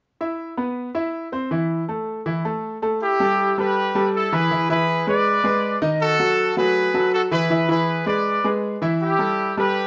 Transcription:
0.21 0.51 E4 medium
0.21 0.51 E5 medium
0.57 0.88 B3 medium
0.57 0.89 B4 medium
0.95 1.26 E4 medium
0.95 1.26 E5 medium
1.32 1.48 C4 medium
1.32 1.48 C5 medium
1.51 1.82 E3 medium
1.51 1.82 E4 medium
1.88 2.19 A3 medium
1.88 2.20 A4 medium
2.26 2.41 E3 medium
2.26 2.41 E4 medium
2.45 2.76 A3 medium
2.45 2.76 A4 medium
2.82 2.98 A3 medium
2.82 2.98 A4 medium
3.02 3.54 E4 medium
3.02 3.54 G4 medium
3.20 3.51 G3 medium
3.20 3.51 G4 medium
3.20 3.51 A4 medium
3.58 3.88 G3 medium
3.58 3.89 G4 medium
3.58 4.11 G4 medium
3.58 3.89 A4 medium
3.58 4.10 B4 medium
3.95 4.26 G3 medium
3.95 4.26 G4 medium
3.95 4.26 A4 medium
4.15 4.32 E4 medium
4.15 4.32 A4 medium
4.32 4.48 E3 medium
4.32 4.48 E4 medium
4.32 4.70 G#4 medium
4.32 4.70 B4 medium
4.32 4.48 E5 medium
4.51 4.66 E3 medium
4.51 4.67 E4 medium
4.51 4.67 E5 medium
4.69 5.00 E3 medium
4.69 5.01 E4 medium
4.69 5.05 G#4 medium
4.69 5.05 B4 medium
4.69 5.01 E5 medium
5.07 5.38 G#3 medium
5.07 5.38 G#4 medium
5.07 5.38 B4 medium
5.07 5.79 B4 medium
5.07 5.79 D5 medium
5.44 5.75 G#3 medium
5.44 5.75 G#4 medium
5.44 5.75 B4 medium
5.82 6.13 D#3 medium
5.82 6.13 D#4 medium
5.82 6.13 D#5 medium
6.02 6.54 F#4 medium
6.02 6.54 A4 loud
6.19 6.50 F#3 medium
6.19 6.50 F#4 medium
6.19 6.50 A4 medium
6.57 6.88 F#3 medium
6.57 6.88 A3 medium
6.57 6.88 F#4 medium
6.57 7.10 G#4 medium
6.57 7.10 B4 medium
6.94 7.25 F#3 medium
6.94 7.25 F#4 medium
6.94 7.25 A4 medium
7.14 7.23 F#4 medium
7.14 7.22 A4 medium
7.31 7.47 E3 medium
7.31 7.47 E4 medium
7.31 7.67 G#4 medium
7.31 7.67 B4 medium
7.31 7.47 E5 medium
7.50 7.66 E3 medium
7.50 7.66 E4 medium
7.50 7.66 E5 medium
7.69 8.00 E3 medium
7.69 8.00 E4 medium
7.69 8.05 G#4 medium
7.69 8.05 B4 medium
7.69 8.00 E5 medium
8.06 8.37 G#3 medium
8.06 8.37 G#4 medium
8.06 8.37 B4 medium
8.06 8.52 B4 medium
8.06 8.51 D5 medium
8.44 8.75 G#3 medium
8.44 8.75 G#4 medium
8.44 8.75 B4 medium
8.82 9.12 E3 medium
8.82 9.13 E4 medium
8.82 9.13 E5 medium
9.02 9.54 E4 medium
9.02 9.54 G4 medium
9.19 9.50 G3 medium
9.19 9.50 G4 medium
9.19 9.50 A4 medium
9.57 9.87 G3 medium
9.57 9.87 G4 medium
9.57 9.87 A4 medium
9.57 9.87 B4 medium

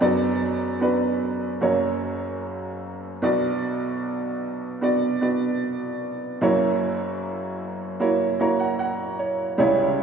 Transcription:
0.01 1.58 F#1 medium
0.01 1.58 F#2 medium
0.01 0.60 B3 medium
0.01 0.61 D4 medium
0.01 0.61 F#4 medium
0.01 0.61 D5 medium
0.80 1.40 B3 medium
0.80 1.41 D4 medium
0.80 1.41 F#4 medium
0.80 1.42 B4 medium
1.61 3.18 F#1 medium
1.61 3.18 F#2 medium
1.61 2.80 A#3 medium
1.61 2.81 C#4 medium
1.61 2.81 F#4 medium
1.61 2.81 C#5 medium
3.22 6.38 B1 medium
3.22 6.38 B2 medium
3.22 4.41 B3 medium
3.22 4.41 D4 medium
3.22 4.41 F#4 medium
3.22 4.42 D5 medium
4.81 5.11 B3 medium
4.81 5.12 D4 medium
4.81 5.12 F#4 medium
4.81 5.13 D5 medium
5.21 6.10 B3 medium
5.21 6.10 D4 medium
5.21 6.11 F#4 medium
5.21 6.11 D5 medium
6.41 9.55 F#1 medium
6.41 9.55 F#2 medium
6.41 7.59 A#3 medium
6.41 7.59 E4 medium
6.41 7.60 F#4 medium
6.41 7.60 C#5 medium
8.00 8.29 A#3 medium
8.00 8.30 E4 medium
8.00 8.30 F#4 medium
8.00 8.30 C#5 medium
8.39 9.28 A#3 medium
8.39 9.28 E4 medium
8.39 9.28 F#4 medium
8.39 9.18 C#5 medium
8.39 8.59 A#5 medium
8.60 8.78 F#5 medium
8.79 9.16 F#5 medium
9.19 9.56 C#5 medium
9.58 10.03 C#2 medium
9.58 10.03 C#3 medium
9.58 10.03 G3 medium
9.58 10.03 C#4 medium
9.58 10.03 E4 medium
9.58 10.03 C#5 medium

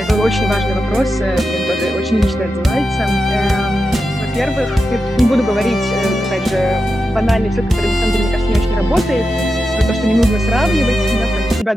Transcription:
0.00 0.18 A3 medium
0.00 0.93 C4 medium
0.00 0.12 F5 medium
0.08 1.33 G#1 loud
0.08 2.65 G#2 medium
0.08 2.62 C4 medium
0.08 2.62 G4 medium
0.08 2.62 C5 medium
0.08 0.95 G5 loud
0.08 kick loud
0.08 closed hi-hat medium
0.51 2.22 G3 medium
0.51 closed hi-hat soft
0.93 1.79 C4 soft
0.93 closed hi-hat medium
1.37 2.61 D#2 medium
1.37 2.74 D#4 medium
1.37 2.19 D#5 loud
1.37 snare loud
1.37 closed hi-hat medium
1.79 3.50 C4 medium
1.79 snare soft
1.79 closed hi-hat soft
2.22 3.07 G3 medium
2.22 kick medium
2.22 closed hi-hat soft
2.64 3.88 C2 loud
2.64 7.67 C3 medium
2.64 5.17 C3 medium
2.64 7.67 E3 medium
2.64 7.67 G4 medium
2.64 3.95 G5 loud
2.64 kick loud
2.64 closed hi-hat medium
3.08 4.76 G3 medium
3.08 closed hi-hat soft
3.49 4.35 B3 medium
3.49 kick loud
3.49 closed hi-hat medium
3.92 5.19 G1 medium
3.92 4.35 F5 loud
3.92 snare medium
3.92 closed hi-hat medium
4.34 4.79 E5 medium
4.34 closed hi-hat soft
4.77 5.59 G3 medium
4.77 5.20 C5 medium
4.77 kick medium
4.77 closed hi-hat soft
5.18 6.41 C2 medium
5.18 7.69 C3 medium
5.18 6.48 D5 loud
5.18 kick loud
5.18 closed hi-hat medium
5.60 7.27 G3 medium
5.60 closed hi-hat soft
6.02 6.24 A3 medium
6.02 closed hi-hat medium
6.24 6.86 B3 soft
6.45 7.67 G1 medium
6.45 8.96 E4 medium
6.45 7.30 G5 medium
6.45 snare loud
6.45 closed hi-hat medium
6.87 7.79 B3 medium
6.87 closed hi-hat soft
7.29 7.79 G3 medium
7.29 kick medium
7.29 closed hi-hat soft
7.69 8.93 F1 medium
7.69 10.23 F3 medium
7.69 10.20 F3 medium
7.69 10.20 C4 medium
7.69 10.20 A4 medium
7.69 8.52 F5 loud
7.69 kick loud
7.69 closed hi-hat medium
8.13 9.79 A3 medium
8.13 closed hi-hat soft
8.54 9.38 C4 medium
8.54 kick medium
8.54 closed hi-hat soft
8.96 10.19 C2 medium
8.96 10.32 E4 medium
8.96 10.26 E5 loud
8.96 snare loud
8.96 closed hi-hat medium
9.38 11.07 C4 medium
9.38 closed hi-hat soft
9.81 10.31 A3 medium
9.81 kick medium
9.81 closed hi-hat soft
10.23 11.46 G#1 medium
10.23 11.62 G#2 medium
10.23 11.62 C3 medium
10.23 11.62 G4 medium
10.23 11.62 C5 medium
10.23 11.54 D#5 loud
10.23 kick loud
10.23 closed hi-hat medium
10.65 11.62 G3 medium
10.65 closed hi-hat soft
11.07 11.62 C4 medium
11.07 closed hi-hat medium
11.50 11.62 D#2 medium
11.50 11.62 D#4 medium
11.50 11.62 F5 loud
11.50 snare loud
11.50 closed hi-hat medium

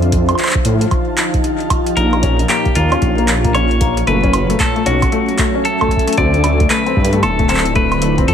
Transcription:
0.00 0.34 F2 loud
0.00 1.96 F3 medium
0.00 0.71 F4 medium
0.00 0.72 C5 medium
0.00 closed hi-hat soft
0.12 kick loud
0.12 closed hi-hat medium
0.29 2.82 A5 medium
0.29 closed hi-hat medium
0.29 high woodblock medium
0.35 clap medium
0.35 closed hi-hat medium
0.35 high woodblock medium
0.40 4.07 F5 medium
0.40 clap medium
0.40 high woodblock soft
0.47 2.82 D#4 medium
0.47 clap medium
0.51 clap loud
0.55 kick loud
0.65 0.86 A2 loud
0.65 closed hi-hat medium
0.81 2.82 G4 medium
0.81 closed hi-hat medium
0.91 kick loud
0.91 closed hi-hat medium
0.91 high woodblock soft
1.18 clap loud
1.18 closed hi-hat medium
1.34 kick loud
1.34 closed hi-hat soft
1.44 closed hi-hat soft
1.60 closed hi-hat soft
1.70 kick loud
1.70 closed hi-hat medium
1.70 high woodblock medium
1.87 closed hi-hat soft
1.97 2.45 A#1 loud
1.97 4.07 A#2 medium
1.97 2.49 A#4 medium
1.97 closed hi-hat medium
2.13 2.19 A#3 medium
2.13 4.07 A#3 medium
2.13 closed hi-hat soft
2.13 high woodblock medium
2.19 2.37 C#4 medium
2.19 4.93 C#5 medium
2.23 kick loud
2.23 closed hi-hat medium
2.39 closed hi-hat soft
2.49 2.64 A#3 medium
2.49 2.76 G4 medium
2.49 clap loud
2.49 closed hi-hat soft
2.65 kick loud
2.65 closed hi-hat soft
2.74 2.96 D#2 loud
2.74 2.85 A#3 medium
2.74 4.07 F4 medium
2.74 3.57 F4 medium
2.74 closed hi-hat medium
2.92 3.01 C#4 medium
2.92 closed hi-hat medium
2.92 high woodblock medium
3.02 4.03 A#1 medium
3.02 kick loud
3.02 closed hi-hat soft
3.18 3.27 A#3 medium
3.18 closed hi-hat soft
3.28 clap loud
3.28 closed hi-hat medium
3.44 3.50 A#3 medium
3.44 kick loud
3.44 closed hi-hat soft
3.54 3.69 C#4 medium
3.54 4.03 C#5 loud
3.54 closed hi-hat soft
3.54 high woodblock soft
3.71 closed hi-hat soft
3.81 3.95 A#3 medium
3.81 kick loud
3.81 closed hi-hat medium
3.97 closed hi-hat soft
4.07 4.55 F#1 loud
4.07 6.18 F#3 medium
4.07 4.17 A3 medium
4.07 4.60 B4 loud
4.07 closed hi-hat soft
4.23 4.32 C#4 medium
4.23 kick loud
4.23 closed hi-hat soft
4.28 6.18 C#4 medium
4.33 closed hi-hat medium
4.33 high woodblock medium
4.50 4.59 A3 medium
4.50 closed hi-hat soft
4.60 4.87 A4 medium
4.60 kick loud
4.60 clap loud
4.60 closed hi-hat soft
4.76 4.82 A3 medium
4.76 closed hi-hat soft
4.82 5.07 B1 loud
4.82 5.01 C#4 medium
4.82 5.67 F#4 medium
4.82 7.03 A4 medium
4.82 closed hi-hat medium
5.02 7.03 E5 medium
5.02 6.18 G#5 medium
5.02 kick loud
5.02 closed hi-hat medium
5.02 high woodblock medium
5.12 5.27 A3 medium
5.12 closed hi-hat medium
5.29 closed hi-hat soft
5.38 5.48 A3 medium
5.38 kick loud
5.38 clap loud
5.38 closed hi-hat medium
5.55 5.64 C#4 medium
5.65 6.17 A4 loud
5.65 closed hi-hat medium
5.81 5.90 A3 medium
5.81 kick soft
5.81 closed hi-hat soft
5.81 high woodblock medium
5.88 kick medium
5.88 closed hi-hat soft
5.97 kick medium
5.97 closed hi-hat medium
6.07 6.13 A3 medium
6.07 closed hi-hat medium
6.13 closed hi-hat medium
6.17 6.66 D2 loud
6.17 8.28 D3 medium
6.17 6.32 C4 medium
6.17 6.70 D5 loud
6.17 kick loud
6.17 closed hi-hat medium
6.34 closed hi-hat soft
6.44 6.58 A3 medium
6.44 closed hi-hat medium
6.44 high woodblock medium
6.60 kick loud
6.60 closed hi-hat soft
6.70 6.80 A3 medium
6.70 7.23 B4 loud
6.70 clap loud
6.70 closed hi-hat medium
6.76 8.33 C4 medium
6.86 6.95 C4 medium
6.86 closed hi-hat soft
6.97 7.24 G2 loud
6.97 kick loud
7.05 closed hi-hat medium
7.13 7.22 A3 medium
7.13 8.28 E4 medium
7.13 8.33 F4 medium
7.13 8.28 D5 medium
7.13 closed hi-hat medium
7.23 8.24 D1 medium
7.23 7.48 A4 loud
7.23 closed hi-hat medium
7.23 high woodblock medium
7.39 7.45 A3 medium
7.39 kick loud
7.39 closed hi-hat soft
7.49 7.64 C4 medium
7.49 7.75 A4 medium
7.49 clap medium
7.49 closed hi-hat medium
7.55 clap medium
7.58 clap medium
7.65 closed hi-hat medium
7.75 7.90 A3 medium
7.75 8.25 B4 loud
7.75 kick loud
7.75 closed hi-hat soft
7.92 closed hi-hat soft
7.92 high woodblock medium
8.02 8.12 A3 medium
8.02 closed hi-hat medium
8.18 8.27 C4 medium
8.18 kick loud
8.18 closed hi-hat soft
8.28 8.33 F2 loud
8.28 8.33 F3 medium
8.28 8.33 A4 medium
8.28 closed hi-hat medium

